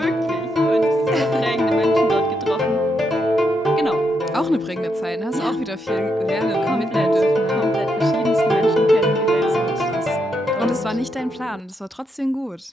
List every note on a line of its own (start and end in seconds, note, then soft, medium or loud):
0.00 0.46 B2 soft
0.00 1.04 A3 soft
0.00 0.28 E4 medium
0.29 0.55 F4 medium
0.56 0.98 D3 medium
0.56 0.81 E4 medium
0.82 1.07 D4 medium
1.07 1.49 C3 medium
1.07 2.56 A3 soft
1.07 1.20 C4 medium
1.19 1.33 E4 medium
1.32 1.46 G4 medium
1.46 1.58 F4 medium
1.58 2.00 A2 medium
1.58 1.71 E4 medium
1.71 1.83 D4 medium
1.83 1.96 E4 medium
1.96 2.09 F4 medium
2.10 2.50 G2 medium
2.10 2.46 G4 medium
2.46 2.60 A4 medium
2.59 3.02 F2 medium
2.59 3.62 A3 soft
2.59 2.97 C4 medium
2.99 3.10 D4 medium
3.11 3.55 A2 medium
3.11 3.37 E4 medium
3.38 3.65 F4 medium
3.65 4.10 D3 medium
3.65 4.17 A3 soft
3.65 3.92 G4 medium
3.92 4.19 F4 medium
4.20 4.65 E3 soft
4.20 5.28 C4 soft
4.20 5.56 E4 medium
4.76 5.21 A3 soft
5.33 5.77 E3 soft
5.33 5.84 B3 soft
5.87 6.31 A2 medium
5.87 7.45 A3 soft
5.87 6.26 C4 medium
6.28 6.41 D4 medium
6.41 6.84 B2 soft
6.41 6.55 E4 medium
6.54 6.68 G4 medium
6.67 6.93 F4 medium
6.94 7.38 D3 medium
6.94 7.21 E4 medium
7.22 7.36 D4 medium
7.35 7.49 B3 medium
7.49 7.91 C3 medium
7.49 9.00 A3 soft
7.49 7.62 C4 medium
7.62 7.75 E4 medium
7.74 7.88 G4 medium
7.88 8.00 F4 medium
8.00 8.42 D3 medium
8.00 8.13 E4 medium
8.14 8.25 D4 medium
8.25 8.38 E4 medium
8.38 8.52 F4 medium
8.50 8.92 E3 medium
8.50 8.63 G4 medium
8.63 8.76 A4 medium
8.76 8.89 B4 medium
8.89 9.02 A4 medium
9.02 9.45 D3 medium
9.02 10.58 A3 soft
9.02 9.15 B4 loud
9.15 9.29 A4 medium
9.28 9.42 F4 medium
9.42 9.55 G4 medium
9.54 9.97 B2 medium
9.54 9.68 F4 medium
9.68 9.81 G4 medium
9.80 9.93 F4 medium
9.93 10.06 E4 medium
10.06 10.51 G2 medium
10.06 10.33 D4 medium
10.33 10.47 B3 medium
10.47 10.62 C4 medium
10.61 11.07 E2 medium
10.61 11.60 G#3 soft
10.61 11.60 B3 medium
11.18 11.60 F2 soft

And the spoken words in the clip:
Wirklich. Und so prägende Menschen dort getroffen. Genau. Auch eine prägende Zeit. Hast ja. du auch wieder viel lernen und komplett, mitnehmen dürfen. Ne? Komplett verschiedenste Menschen kennengelernt. So krass. Und, und es war nicht dein Plan es war trotzdem gut.